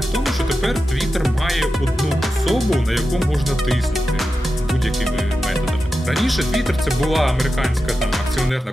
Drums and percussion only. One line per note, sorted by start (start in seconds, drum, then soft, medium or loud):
0.02 open hi-hat loud
0.02 shaker medium
0.15 shaker soft
0.27 kick loud
0.27 cross-stick soft
0.27 clap loud
0.27 low conga medium
0.27 shaker medium
0.39 shaker soft
0.51 open hi-hat loud
0.51 shaker medium
0.64 cross-stick medium
0.64 low conga medium
0.64 shaker soft
0.76 kick loud
0.76 shaker medium
0.88 open hi-hat medium
0.88 shaker soft
1.00 cross-stick medium
1.00 open hi-hat loud
1.00 low conga medium
1.00 shaker medium
1.13 shaker soft
1.25 kick loud
1.25 shaker medium
1.38 cross-stick medium
1.38 low conga medium
1.38 shaker soft
1.50 open hi-hat loud
1.50 shaker medium
1.62 shaker soft
1.74 kick loud
1.74 cross-stick medium
1.74 low conga medium
1.74 shaker medium
1.87 shaker soft
1.99 open hi-hat loud
1.99 shaker medium
2.11 cross-stick medium
2.11 low conga medium
2.11 shaker soft
2.23 kick loud
2.23 clap loud
2.23 shaker medium
2.36 shaker soft
2.48 cross-stick medium
2.48 open hi-hat loud
2.48 low conga medium
2.48 shaker medium
2.61 open hi-hat medium
2.61 shaker soft
2.73 kick loud
2.73 shaker medium
2.85 shaker soft
2.97 cross-stick medium
2.97 open hi-hat loud
2.97 low conga loud
2.97 shaker medium
3.10 shaker soft
3.22 kick loud
3.22 shaker medium
3.34 cross-stick medium
3.34 low conga medium
3.34 shaker soft
3.46 open hi-hat loud
3.46 shaker medium
3.59 shaker soft
3.71 kick loud
3.71 cross-stick medium
3.71 low conga medium
3.71 shaker medium
3.83 shaker soft
3.96 open hi-hat loud
3.96 shaker medium
4.08 cross-stick medium
4.08 low conga medium
4.08 shaker soft
4.20 kick loud
4.20 clap loud
4.20 shaker medium
4.33 shaker soft
4.45 cross-stick medium
4.45 open hi-hat loud
4.45 low conga loud
4.45 shaker medium
4.57 shaker soft
4.69 kick loud
4.69 shaker medium
4.82 cross-stick medium
4.82 open hi-hat medium
4.82 low conga loud
4.82 shaker soft
4.94 open hi-hat loud
4.94 shaker medium
5.06 shaker soft
5.18 kick loud
5.18 cross-stick medium
5.18 low conga loud
5.18 shaker medium
5.31 shaker soft
5.43 open hi-hat loud
5.43 shaker medium
5.56 cross-stick medium
5.56 low conga medium
5.56 shaker soft
5.68 kick loud
5.68 shaker medium
5.80 shaker soft
5.92 cross-stick medium
5.92 open hi-hat loud
5.92 low conga loud
5.92 shaker medium
6.05 shaker soft
6.17 kick loud
6.17 clap loud
6.17 shaker medium
6.29 cross-stick medium
6.29 low conga loud
6.29 shaker soft
6.41 open hi-hat loud
6.41 shaker medium
6.54 open hi-hat medium
6.54 shaker soft
6.66 kick loud
6.66 cross-stick medium
6.66 low conga loud
6.66 shaker medium
6.79 shaker soft
6.91 open hi-hat loud
6.91 shaker medium
7.03 cross-stick medium
7.03 low conga loud
7.03 shaker soft
7.15 kick loud
7.15 shaker medium
7.28 shaker soft
7.40 cross-stick medium
7.40 open hi-hat loud
7.40 low conga loud
7.40 shaker medium
7.52 shaker soft
7.64 kick loud
7.64 shaker medium
7.77 cross-stick medium
7.77 low conga loud
7.77 shaker soft
7.89 open hi-hat loud
7.89 shaker medium
8.02 shaker soft
8.14 kick loud
8.14 cross-stick medium
8.14 clap loud
8.14 low conga loud
8.14 shaker medium
8.26 shaker soft
8.38 open hi-hat loud
8.38 shaker medium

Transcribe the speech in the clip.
в тому, що тепер Твіттер має одну особу, на яку можна тиснути будь-якими методами. Раніше Твіттер це була американська там акціонерна